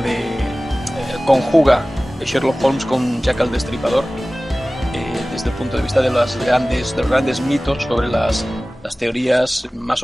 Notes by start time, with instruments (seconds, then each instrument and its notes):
Already playing: picked electric bass B1, overdriven electric guitar B2 F#3 B3, tonewheel organ B3 F#4 B4 F#5
0.06 electric slide guitar A5, snare, open hi-hat
0.21 electric slide guitar G5
0.39 picked electric bass D2, overdriven electric guitar D3 A3 D4, tonewheel organ F#4 G#4 B4 D5, electric slide guitar G5, kick, open hi-hat
0.54 electric slide guitar G5
0.70 picked electric bass E1, overdriven electric guitar E2 B2 E3, electric slide guitar G5, kick, open hi-hat
0.85 electric slide guitar G5
1.00 electric slide guitar G#5, open hi-hat
1.33 picked electric bass D2, overdriven electric guitar D3 A3 D4, snare, open hi-hat
1.65 picked electric bass A1, overdriven electric guitar A2 E3 A3, kick, open hi-hat
1.96 picked electric bass E1, overdriven electric guitar E2 B2, kick, open hi-hat
2.28 picked electric bass E1, overdriven electric guitar E2 B2 E3, open hi-hat
2.60 picked electric bass A1, overdriven electric guitar A2 E3 A3, snare, open hi-hat
2.92 picked electric bass E1, overdriven electric guitar E2 B2, open hi-hat
3.22 picked electric bass A1, overdriven electric guitar A2 E3 A3, tonewheel organ E4 G4 B4 E5, kick, open hi-hat
3.55 picked electric bass D2, overdriven electric guitar D3 A3 D4, kick, open hi-hat
3.72 snare
3.86 picked electric bass A1, overdriven electric guitar A2 E3 A3, snare, open hi-hat
4.18 picked electric bass A1, overdriven electric guitar A2 E3, electric slide guitar A4, open hi-hat
4.33 electric slide guitar C5
4.50 picked electric bass C2, overdriven electric guitar C3 G3 C4, electric slide guitar E5, kick, open hi-hat
4.66 electric slide guitar G5
4.79 picked electric bass E2, overdriven electric guitar E3 B3 E4, tonewheel organ B3 E4 B4 E5, kick, open hi-hat
5.14 snare, open hi-hat
5.45 picked electric bass G2, overdriven electric guitar G3 D4 G4, kick, open hi-hat
5.51 electric slide guitar F5
5.76 picked electric bass G1, overdriven electric guitar G2 D3 G3, tonewheel organ D4 G4 D5 G5, kick, open hi-hat
5.93 electric slide guitar E5
6.09 electric slide guitar D5, open hi-hat
6.25 snare
6.39 picked electric bass C2, overdriven electric guitar C3 G3 C4, tonewheel organ E4 G4 B4 E5, electric slide guitar E5, snare, open hi-hat
6.71 picked electric bass A1, overdriven electric guitar A2 E3 A3, electric slide guitar C#5, kick, open hi-hat
7.03 picked electric bass D2, overdriven electric guitar D3 A3 D4, kick, open hi-hat
7.34 picked electric bass E2, overdriven electric guitar E3 B3 E4, open hi-hat
7.65 picked electric bass D2, overdriven electric guitar D3 A3 D4, tonewheel organ A3 D4 A4 D5, kick
7.97 kick
8.13 floor tom
8.28 picked electric bass A1, overdriven electric guitar A2 E3 A3, tonewheel organ C#4 E4 G4 B4, electric slide guitar C#5, kick, snare, crash